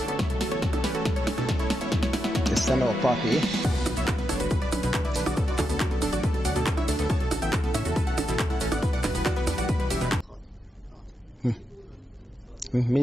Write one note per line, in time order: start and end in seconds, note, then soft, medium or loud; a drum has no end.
0.00 0.16 D3 medium
0.00 0.17 A3 medium
0.00 0.17 C#4 medium
0.00 0.15 F#4 medium
0.00 1.88 C#5 medium
0.00 riser medium
0.08 0.13 B3 medium
0.08 0.16 A4 medium
0.08 closed hi-hat soft
0.19 1.90 E3 medium
0.19 1.90 A3 medium
0.19 0.24 B3 medium
0.19 1.90 C#4 medium
0.19 1.90 A4 medium
0.19 0.27 C#5 medium
0.19 0.27 E5 loud
0.19 kick loud
0.19 snare medium
0.19 closed hi-hat medium
0.30 0.34 B2 medium
0.30 0.37 A4 medium
0.30 closed hi-hat soft
0.41 0.45 F#4 medium
0.41 0.48 A4 medium
0.41 snare medium
0.41 open hi-hat loud
0.51 0.56 B3 medium
0.51 0.59 A4 medium
0.51 0.59 C#5 loud
0.51 0.59 C#5 medium
0.51 closed hi-hat soft
0.62 0.67 F#4 loud
0.62 0.70 A4 medium
0.62 kick loud
0.62 snare medium
0.62 closed hi-hat medium
0.73 0.76 B3 loud
0.73 0.81 A4 medium
0.73 closed hi-hat soft
0.73 percussion blips medium
0.84 0.90 C#4 loud
0.84 0.91 G4 medium
0.84 0.91 B4 medium
0.84 0.91 B4 loud
0.84 snare medium
0.84 open hi-hat loud
0.95 1.01 F#4 medium
0.95 1.02 A4 medium
0.95 closed hi-hat soft
1.05 1.13 A4 medium
1.05 1.10 B4 medium
1.05 kick loud
1.05 snare medium
1.05 closed hi-hat medium
1.16 1.21 B2 medium
1.16 1.24 A4 medium
1.16 1.24 C#5 medium
1.16 closed hi-hat soft
1.27 1.31 C#4 medium
1.27 1.34 A4 medium
1.27 1.35 A4 medium
1.27 snare medium
1.27 open hi-hat loud
1.27 percussion blips medium
1.38 1.42 B2 loud
1.38 1.45 A4 medium
1.38 closed hi-hat soft
1.38 percussion blips medium
1.49 1.53 C#4 medium
1.49 1.56 A4 medium
1.49 kick loud
1.49 snare medium
1.49 closed hi-hat medium
1.59 1.64 E4 loud
1.59 1.67 A4 medium
1.59 1.67 C#5 medium
1.59 closed hi-hat soft
1.70 1.77 C#4 loud
1.70 1.78 A4 medium
1.70 snare medium
1.70 open hi-hat loud
1.81 1.85 B3 medium
1.81 1.89 E4 medium
1.81 1.88 C#5 medium
1.81 1.89 C#5 medium
1.81 closed hi-hat soft
1.92 3.63 E3 medium
1.92 3.63 G3 medium
1.92 3.63 B3 medium
1.92 1.96 B3 medium
1.92 1.99 E4 medium
1.92 3.63 F#4 medium
1.92 3.63 B4 medium
1.92 kick loud
1.92 snare medium
1.92 closed hi-hat medium
2.03 2.07 B2 medium
2.03 2.10 E4 medium
2.03 2.10 C#5 loud
2.03 snare medium
2.03 closed hi-hat soft
2.13 2.21 E4 medium
2.13 2.18 F#4 medium
2.13 snare medium
2.13 open hi-hat loud
2.13 percussion blips medium
2.24 2.29 B3 medium
2.24 2.32 E4 medium
2.24 snare medium
2.24 closed hi-hat soft
2.35 2.42 E4 medium
2.35 2.39 F#4 loud
2.35 2.42 C#5 loud
2.35 kick loud
2.35 snare medium
2.35 closed hi-hat medium
2.46 2.48 B3 loud
2.46 2.53 E4 medium
2.46 snare medium
2.46 closed hi-hat soft
2.46 percussion blips medium
2.56 2.63 D4 loud
2.56 2.64 E4 medium
2.56 kick medium
2.56 snare loud
2.56 open hi-hat loud
2.67 2.75 E4 medium
2.67 2.74 F#4 medium
2.67 2.75 C#5 loud
2.67 snare medium
2.67 closed hi-hat soft
2.78 reverse cymbal medium
3.32 snare medium
3.43 snare medium
3.54 snare medium
3.64 7.06 D3 medium
3.64 7.06 F#3 medium
3.64 3.69 B3 medium
3.64 5.35 B3 medium
3.64 7.06 F#4 medium
3.64 5.35 B4 medium
3.64 3.72 D5 medium
3.64 3.72 F#5 loud
3.64 kick loud
3.64 closed hi-hat medium
3.64 crash loud
3.64 impact medium
3.64 shaker soft
3.75 3.80 B2 medium
3.75 3.83 B4 medium
3.75 closed hi-hat soft
3.86 3.94 B1 loud
3.86 3.90 F#4 medium
3.86 3.94 B4 medium
3.86 open hi-hat loud
3.86 percussion blips medium
3.86 shaker medium
3.97 4.05 B1 medium
3.97 4.01 B3 medium
3.97 4.04 C#5 medium
3.97 4.04 E5 medium
3.97 closed hi-hat medium
3.97 shaker medium
4.08 4.12 F#4 loud
4.08 4.15 B4 medium
4.08 kick loud
4.08 clap loud
4.08 closed hi-hat medium
4.08 shaker soft
4.18 4.21 B3 loud
4.18 4.26 B4 medium
4.18 closed hi-hat soft
4.29 4.37 F#1 medium
4.29 4.36 D4 loud
4.29 4.37 A4 medium
4.29 4.37 C#5 medium
4.29 open hi-hat loud
4.29 percussion blips medium
4.29 shaker medium
4.40 4.48 F#1 medium
4.40 4.47 F#4 medium
4.40 4.47 B4 medium
4.40 closed hi-hat medium
4.40 shaker medium
4.50 4.55 B4 medium
4.50 4.58 B4 medium
4.50 kick loud
4.50 closed hi-hat medium
4.50 shaker soft
4.62 4.66 B2 medium
4.62 4.69 B4 medium
4.62 4.69 D5 medium
4.62 4.69 D5 loud
4.62 closed hi-hat soft
4.72 4.81 B1 loud
4.72 4.77 C#4 medium
4.72 4.80 B4 medium
4.72 open hi-hat loud
4.72 percussion blips medium
4.72 shaker medium
4.83 4.91 B1 medium
4.83 4.87 B2 loud
4.83 4.91 B4 medium
4.83 closed hi-hat medium
4.83 shaker medium
4.94 4.98 D4 medium
4.94 5.01 B4 medium
4.94 5.02 B4 medium
4.94 kick loud
4.94 clap loud
4.94 closed hi-hat medium
4.94 shaker soft
5.05 5.09 E4 loud
5.05 5.12 B4 medium
5.05 5.12 D5 medium
5.05 closed hi-hat soft
5.15 5.24 B1 medium
5.15 5.22 D4 loud
5.15 5.23 B4 medium
5.15 open hi-hat loud
5.15 shaker loud
5.26 5.34 B1 medium
5.26 5.31 B3 medium
5.26 5.34 F#4 medium
5.26 5.34 D5 medium
5.26 closed hi-hat medium
5.26 percussion blips medium
5.26 shaker medium
5.37 8.79 A3 medium
5.37 5.41 B3 medium
5.37 7.08 C#4 medium
5.37 5.45 A4 medium
5.37 kick loud
5.37 closed hi-hat medium
5.37 shaker soft
5.48 5.52 B2 medium
5.48 5.55 F#4 medium
5.48 5.55 D5 medium
5.48 closed hi-hat soft
5.58 5.67 D2 loud
5.58 5.63 F#4 medium
5.58 5.66 A4 medium
5.58 kick medium
5.58 clap medium
5.58 open hi-hat loud
5.58 percussion blips medium
5.58 shaker medium
5.69 5.78 D2 medium
5.69 5.74 B3 medium
5.69 5.77 A4 medium
5.69 open hi-hat medium
5.69 shaker medium
5.80 5.85 F#4 loud
5.80 5.88 F#4 medium
5.80 5.88 D5 loud
5.80 5.88 D5 medium
5.80 kick loud
5.80 clap loud
5.80 closed hi-hat medium
5.80 shaker soft
5.91 5.94 B3 loud
5.91 5.98 A4 medium
5.91 5.99 A4 medium
5.91 closed hi-hat soft
6.02 6.10 D1 medium
6.02 6.08 D4 loud
6.02 6.09 A4 medium
6.02 open hi-hat loud
6.02 percussion blips medium
6.02 shaker loud
6.13 6.21 A1 medium
6.13 6.19 F#4 medium
6.13 6.20 F#4 medium
6.13 6.20 D5 loud
6.13 closed hi-hat medium
6.13 shaker medium
6.23 6.31 A4 medium
6.23 6.28 B4 medium
6.23 kick loud
6.23 closed hi-hat medium
6.23 shaker soft
6.34 6.39 B2 medium
6.34 6.42 A4 medium
6.34 closed hi-hat soft
6.45 6.53 D2 medium
6.45 6.49 C#4 medium
6.45 6.53 D5 medium
6.45 6.52 F#5 medium
6.45 6.53 F#5 loud
6.45 open hi-hat loud
6.45 shaker medium
6.56 6.64 D2 medium
6.56 6.60 B2 loud
6.56 6.63 A4 medium
6.56 closed hi-hat medium
6.56 shaker medium
6.67 6.71 D4 medium
6.67 6.74 A4 medium
6.67 kick loud
6.67 clap loud
6.67 closed hi-hat medium
6.67 shaker soft
6.77 6.82 E4 loud
6.77 6.85 C#5 medium
6.77 6.85 E5 loud
6.77 6.85 E5 medium
6.77 closed hi-hat soft
6.77 percussion blips medium
6.88 6.96 D2 loud
6.88 6.95 D4 loud
6.88 6.96 A4 medium
6.88 open hi-hat loud
6.88 shaker loud
6.99 7.07 D2 medium
6.99 7.03 B3 medium
6.99 7.06 A4 medium
6.99 closed hi-hat medium
6.99 shaker medium
7.10 8.81 C#3 medium
7.10 8.81 E3 medium
7.10 7.14 B3 medium
7.10 8.81 E4 medium
7.10 8.81 A4 medium
7.10 7.17 C#5 medium
7.10 7.17 A5 loud
7.10 kick loud
7.10 closed hi-hat medium
7.10 shaker soft
7.20 7.25 B2 medium
7.20 7.28 A4 medium
7.20 closed hi-hat soft
7.31 7.39 A1 loud
7.31 7.36 F#4 medium
7.31 7.39 A4 medium
7.31 open hi-hat loud
7.31 percussion blips medium
7.31 shaker medium
7.42 7.50 A1 medium
7.42 7.47 B3 medium
7.42 7.50 E5 medium
7.42 7.50 G5 medium
7.42 7.50 G5 loud
7.42 closed hi-hat medium
7.42 shaker medium
7.53 7.57 F#4 loud
7.53 7.60 A4 medium
7.53 kick loud
7.53 clap loud
7.53 closed hi-hat soft
7.53 shaker soft
7.64 7.66 B3 loud
7.64 7.71 A4 medium
7.64 closed hi-hat soft
7.74 7.83 A2 medium
7.74 7.81 C#4 loud
7.74 7.82 C#5 medium
7.74 7.82 E5 medium
7.74 open hi-hat loud
7.74 percussion blips medium
7.74 shaker loud
7.85 7.93 E2 medium
7.85 7.92 F#4 medium
7.85 7.93 A4 medium
7.85 closed hi-hat soft
7.85 shaker medium
7.96 8.04 A4 medium
7.96 8.00 B4 medium
7.96 kick loud
7.96 closed hi-hat medium
7.96 shaker soft
8.07 8.11 B2 medium
8.07 8.14 A4 medium
8.07 8.14 F#5 medium
8.07 8.14 F#5 loud
8.07 closed hi-hat soft
8.18 8.26 A1 medium
8.18 8.22 C#4 medium
8.18 8.25 A4 medium
8.18 open hi-hat loud
8.18 percussion blips medium
8.18 shaker medium
8.28 8.37 A1 medium
8.28 8.33 B2 loud
8.28 8.36 A4 medium
8.28 closed hi-hat soft
8.28 shaker medium
8.39 8.44 C#4 medium
8.39 8.47 A4 medium
8.39 kick loud
8.39 clap loud
8.39 closed hi-hat medium
8.39 shaker soft
8.50 8.54 E4 loud
8.50 8.58 A4 medium
8.50 8.58 F#5 medium
8.50 closed hi-hat soft
8.60 8.69 A1 medium
8.60 8.67 C#4 loud
8.60 8.68 A4 medium
8.60 open hi-hat loud
8.60 shaker medium
8.72 8.80 A1 medium
8.72 8.76 B3 medium
8.72 8.79 D5 medium
8.72 8.79 F#5 medium
8.72 closed hi-hat medium
8.72 percussion blips medium
8.72 shaker medium
8.82 10.21 E3 medium
8.82 10.21 G3 medium
8.82 8.87 B3 medium
8.82 10.21 B3 medium
8.82 10.21 F#4 medium
8.82 10.21 G4 medium
8.82 8.90 B4 medium
8.82 kick loud
8.82 closed hi-hat soft
8.82 shaker soft
8.93 8.98 B2 medium
8.93 9.01 D5 medium
8.93 9.01 F#5 medium
8.93 9.01 F#5 loud
8.93 closed hi-hat soft
9.03 9.12 E1 loud
9.03 9.08 F#4 medium
9.03 9.11 B4 medium
9.03 kick medium
9.03 clap medium
9.03 open hi-hat loud
9.03 percussion blips medium
9.03 shaker loud
9.15 9.23 E1 medium
9.15 9.19 B3 medium
9.15 9.22 B4 medium
9.15 open hi-hat medium
9.15 shaker medium
9.25 9.30 F#4 loud
9.25 9.33 D5 medium
9.25 9.33 F#5 loud
9.25 9.33 F#5 medium
9.25 kick loud
9.25 clap loud
9.25 closed hi-hat soft
9.25 shaker soft
9.36 9.39 B3 loud
9.36 9.44 B4 medium
9.36 closed hi-hat soft
9.47 9.55 E2 medium
9.47 9.54 D4 loud
9.47 9.55 B4 medium
9.47 open hi-hat loud
9.47 percussion blips medium
9.47 shaker loud
9.58 9.66 B1 medium
9.58 9.64 F#4 medium
9.58 9.65 D5 medium
9.58 9.65 F#5 loud
9.58 9.66 F#5 loud
9.58 closed hi-hat medium
9.58 shaker medium
9.69 9.73 B4 medium
9.69 9.76 B4 medium
9.69 kick loud
9.69 closed hi-hat medium
9.69 shaker soft
9.79 9.84 B2 medium
9.79 9.87 B4 medium
9.79 closed hi-hat soft
9.90 9.98 E1 medium
9.90 9.95 C#4 medium
9.90 9.98 G4 medium
9.90 9.98 E5 medium
9.90 open hi-hat loud
9.90 shaker loud
10.01 10.09 E1 medium
10.01 10.05 B2 loud
10.01 10.09 B4 medium
10.01 closed hi-hat soft
10.01 shaker medium
10.12 10.16 D4 medium
10.12 10.19 B4 medium
10.12 kick loud
10.12 clap loud
10.12 closed hi-hat soft
10.12 shaker soft